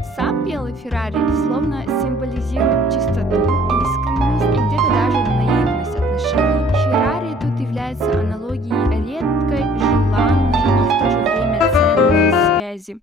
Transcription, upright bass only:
0, 0, Header, 1, 3, 480
1, 0, Start_track
1, 0, Key_signature, -3, "minor"
1, 0, Tempo, 360360
1, 738, Time_signature, 4, 2, 24, 8
1, 16785, End_track
2, 0, Start_track
2, 0, Title_t, "Upright bass"
2, 0, Program_c, 0, 32
2, 260, Note_on_c, 0, 38, 98
2, 725, Note_off_c, 0, 38, 0
2, 737, Note_on_c, 0, 36, 84
2, 1020, Note_off_c, 0, 36, 0
2, 1211, Note_on_c, 0, 39, 102
2, 1682, Note_off_c, 0, 39, 0
2, 1703, Note_on_c, 0, 38, 92
2, 2169, Note_off_c, 0, 38, 0
2, 2177, Note_on_c, 0, 34, 92
2, 2462, Note_off_c, 0, 34, 0
2, 2662, Note_on_c, 0, 36, 78
2, 3130, Note_off_c, 0, 36, 0
2, 3144, Note_on_c, 0, 37, 95
2, 3609, Note_off_c, 0, 37, 0
2, 3617, Note_on_c, 0, 34, 85
2, 4089, Note_off_c, 0, 34, 0
2, 4098, Note_on_c, 0, 30, 98
2, 4570, Note_off_c, 0, 30, 0
2, 4581, Note_on_c, 0, 29, 90
2, 5052, Note_off_c, 0, 29, 0
2, 5064, Note_on_c, 0, 36, 99
2, 5534, Note_off_c, 0, 36, 0
2, 5541, Note_on_c, 0, 34, 100
2, 6013, Note_off_c, 0, 34, 0
2, 6021, Note_on_c, 0, 32, 101
2, 6494, Note_off_c, 0, 32, 0
2, 6500, Note_on_c, 0, 31, 84
2, 6974, Note_off_c, 0, 31, 0
2, 6996, Note_on_c, 0, 35, 110
2, 7462, Note_off_c, 0, 35, 0
2, 7475, Note_on_c, 0, 39, 80
2, 7942, Note_off_c, 0, 39, 0
2, 7952, Note_on_c, 0, 38, 89
2, 8420, Note_off_c, 0, 38, 0
2, 8429, Note_on_c, 0, 36, 98
2, 8899, Note_off_c, 0, 36, 0
2, 8911, Note_on_c, 0, 43, 106
2, 9380, Note_off_c, 0, 43, 0
2, 9388, Note_on_c, 0, 45, 82
2, 9858, Note_off_c, 0, 45, 0
2, 9865, Note_on_c, 0, 46, 107
2, 10336, Note_off_c, 0, 46, 0
2, 10354, Note_on_c, 0, 38, 90
2, 10817, Note_off_c, 0, 38, 0
2, 10825, Note_on_c, 0, 41, 111
2, 11111, Note_off_c, 0, 41, 0
2, 11308, Note_on_c, 0, 43, 86
2, 11776, Note_off_c, 0, 43, 0
2, 11791, Note_on_c, 0, 38, 105
2, 12074, Note_off_c, 0, 38, 0
2, 12259, Note_on_c, 0, 36, 91
2, 12730, Note_off_c, 0, 36, 0
2, 12746, Note_on_c, 0, 34, 106
2, 13208, Note_off_c, 0, 34, 0
2, 13216, Note_on_c, 0, 31, 98
2, 13686, Note_off_c, 0, 31, 0
2, 13701, Note_on_c, 0, 29, 114
2, 14168, Note_off_c, 0, 29, 0
2, 14186, Note_on_c, 0, 31, 104
2, 14467, Note_off_c, 0, 31, 0
2, 14662, Note_on_c, 0, 34, 96
2, 14944, Note_off_c, 0, 34, 0
2, 15130, Note_on_c, 0, 36, 102
2, 15304, Note_off_c, 0, 36, 0
2, 15304, Note_on_c, 0, 34, 62
2, 15447, Note_off_c, 0, 34, 0
2, 15455, Note_on_c, 0, 31, 70
2, 15606, Note_off_c, 0, 31, 0
2, 15620, Note_on_c, 0, 40, 106
2, 15780, Note_on_c, 0, 36, 66
2, 15800, Note_off_c, 0, 40, 0
2, 15926, Note_off_c, 0, 36, 0
2, 15934, Note_on_c, 0, 34, 77
2, 16084, Note_off_c, 0, 34, 0
2, 16092, Note_on_c, 0, 41, 80
2, 16551, Note_off_c, 0, 41, 0
2, 16559, Note_on_c, 0, 39, 100
2, 16785, Note_off_c, 0, 39, 0
2, 16785, End_track
3, 0, Start_track
3, 0, Title_t, "Muted upright bass strokes"
3, 83, Note_on_c, 9, 29, 39
3, 216, Note_off_c, 9, 29, 0
3, 1040, Note_on_c, 9, 29, 36
3, 1173, Note_off_c, 9, 29, 0
3, 2494, Note_on_c, 9, 29, 37
3, 2627, Note_off_c, 9, 29, 0
3, 11132, Note_on_c, 9, 29, 50
3, 11265, Note_off_c, 9, 29, 0
3, 12086, Note_on_c, 9, 29, 43
3, 12219, Note_off_c, 9, 29, 0
3, 14492, Note_on_c, 9, 29, 47
3, 14625, Note_off_c, 9, 29, 0
3, 14966, Note_on_c, 9, 29, 48
3, 15099, Note_off_c, 9, 29, 0
3, 16785, End_track
0, 0, End_of_file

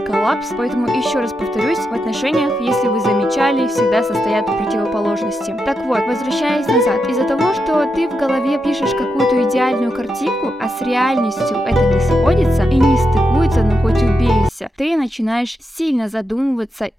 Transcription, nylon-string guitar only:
0, 0, Header, 1, 2, 480
1, 0, Start_track
1, 0, Tempo, 723764
1, 92, Time_signature, 4, 2, 24, 8
1, 9608, End_track
2, 0, Start_track
2, 0, Title_t, "Nylon-string guitar"
2, 0, Program_c, 0, 24
2, 581, Note_on_c, 0, 69, 70
2, 1030, Note_off_c, 0, 69, 0
2, 1068, Note_on_c, 0, 69, 81
2, 1547, Note_off_c, 0, 69, 0
2, 1550, Note_on_c, 0, 73, 79
2, 1788, Note_off_c, 0, 73, 0
2, 1798, Note_on_c, 0, 71, 77
2, 2017, Note_off_c, 0, 71, 0
2, 2025, Note_on_c, 0, 71, 82
2, 2472, Note_off_c, 0, 71, 0
2, 2505, Note_on_c, 0, 71, 77
2, 2746, Note_off_c, 0, 71, 0
2, 2750, Note_on_c, 0, 69, 80
2, 2988, Note_off_c, 0, 69, 0
2, 2994, Note_on_c, 0, 67, 67
2, 3677, Note_off_c, 0, 67, 0
2, 4433, Note_on_c, 0, 71, 85
2, 4765, Note_off_c, 0, 71, 0
2, 4765, Note_on_c, 0, 69, 85
2, 4877, Note_off_c, 0, 69, 0
2, 4912, Note_on_c, 0, 69, 88
2, 5871, Note_on_c, 0, 67, 76
2, 5891, Note_off_c, 0, 69, 0
2, 6101, Note_on_c, 0, 71, 81
2, 6109, Note_off_c, 0, 67, 0
2, 7511, Note_off_c, 0, 71, 0
2, 7561, Note_on_c, 0, 74, 81
2, 7794, Note_off_c, 0, 74, 0
2, 7798, Note_on_c, 0, 71, 92
2, 8022, Note_off_c, 0, 71, 0
2, 8029, Note_on_c, 0, 71, 88
2, 8506, Note_off_c, 0, 71, 0
2, 8508, Note_on_c, 0, 69, 84
2, 9242, Note_off_c, 0, 69, 0
2, 9252, Note_on_c, 0, 67, 75
2, 9457, Note_off_c, 0, 67, 0
2, 9478, Note_on_c, 0, 69, 80
2, 9608, Note_off_c, 0, 69, 0
2, 9608, End_track
0, 0, End_of_file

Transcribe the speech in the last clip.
коллапс. Поэтому еще раз повторюсь, в отношениях, если вы замечали, всегда состоят противоположности. Так вот, возвращаясь назад, из-за того, что ты в голове пишешь какую-то идеальную картинку, а с реальностью это не сходится и не стыкуется, но хоть убейся, ты начинаешь сильно задумываться